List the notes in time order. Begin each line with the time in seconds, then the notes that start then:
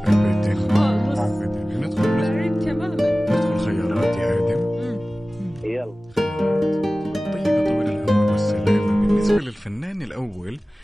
0.06 G#2 F3 D#4
0.12 D#5
0.69 G#2 F3
0.73 D#4 F5
1.97 A2 F3
2.01 D#4 A4
2.99 D5
3.27 A2 F3
3.31 D#4 C5
3.96 A#2 F3
4.01 D4 A#4
6.16 D#3 A#4
6.39 G3
6.62 D#4
6.83 G4
7.05 D#4
7.15 D#5
7.25 G3
7.45 D#4 D5
7.65 G4
7.87 D#4
8.08 G#2 C5
8.28 D#3
8.48 D#4
8.67 G#3 A#4
8.88 D#3
9.09 G#3
9.29 D#3 G#4